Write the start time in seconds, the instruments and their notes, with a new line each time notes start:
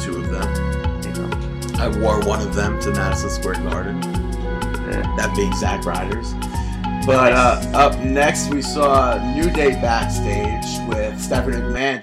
Already playing: string section F3 B3 C#5, bansuri C#5
0.11 upright bass C#2, marimba B3, shaker
0.24 bansuri B4 C#5, kick
0.41 upright bass C#2, low woodblock, shaker
0.54 marimba F3, shaker
0.72 string section G#4, shaker
0.84 upright bass B1, marimba B3, kick, udu, low woodblock
1.03 shaker
1.14 marimba F4, shaker
1.32 upright bass C#2, kick, cross-stick, low woodblock, shaker
1.62 marimba B3, shaker
1.74 upright bass C#2, bansuri A#4, kick, low woodblock, shaker
1.93 shaker
2.04 marimba F3
2.21 upright bass C#2, low woodblock, shaker
2.34 marimba B3, bansuri B4, cross-stick, shaker
2.51 upright bass C#2, shaker
2.64 marimba F4, bansuri C5, kick, low woodblock
2.79 upright bass C#2, bansuri C#5, shaker
2.95 shaker
3.12 marimba B3, udu, low woodblock, shaker
3.24 upright bass G#1, kick
3.43 shaker
3.54 marimba B3, low woodblock, shaker
3.71 upright bass C#2, kick, cross-stick, udu, shaker
3.84 marimba F3
4.01 marimba F4, low woodblock, shaker
4.14 upright bass G#1, string section F#3, marimba F#4, kick, low woodblock, shaker
4.32 shaker
4.44 bansuri B4
4.61 upright bass G#1, marimba B3, low woodblock, shaker
4.74 cross-stick, shaker
4.91 upright bass G#1, shaker
5.03 marimba F#3, bansuri B5, kick, low woodblock
5.21 upright bass G#1, shaker
5.33 marimba B3, shaker
5.47 string section D#4
5.52 low woodblock, shaker
5.63 upright bass F#1, marimba F#4, kick, udu
5.82 shaker
5.95 low woodblock, shaker
6.11 upright bass G#1, marimba B3, kick, cross-stick, shaker
6.42 low woodblock, shaker
6.53 upright bass G#1, marimba F#3, bansuri A#5, kick, shaker
6.72 shaker
6.81 marimba B3, string section D#5, bansuri G#5, low woodblock
7.01 upright bass G#1, shaker
7.14 marimba F#4, bansuri F5, cross-stick, shaker
7.31 upright bass G#1, low woodblock, shaker
7.44 bansuri D#5, kick
7.61 upright bass G#1, marimba B3, shaker
7.74 low woodblock, shaker
7.92 shaker
8.04 upright bass F#1, marimba F#3, kick
8.22 low woodblock, shaker
8.34 marimba B3, shaker
8.51 upright bass G#1, kick, cross-stick, shaker
8.64 marimba F#4, bansuri F#5, low woodblock
8.82 shaker
8.94 upright bass G#1, bansuri G#5, kick, shaker
9.12 marimba B3, low woodblock, shaker
9.41 upright bass G#1, shaker
9.54 marimba F#3, bansuri F#5, cross-stick, low woodblock, shaker
9.71 upright bass G#1, shaker
9.84 marimba B3, kick
10.01 upright bass G#1, bansuri G#5, low woodblock, shaker
10.14 marimba F#4, bansuri G#5, shaker
10.33 shaker
10.44 upright bass F#1, kick, udu, low woodblock
10.62 marimba B3, shaker
10.75 shaker
10.92 upright bass G#1, kick, cross-stick, low woodblock, shaker
11.04 marimba F#3
11.22 shaker
11.34 upright bass G#1, marimba B3, bansuri B4, kick, low woodblock, shaker
11.53 shaker
11.64 marimba F#4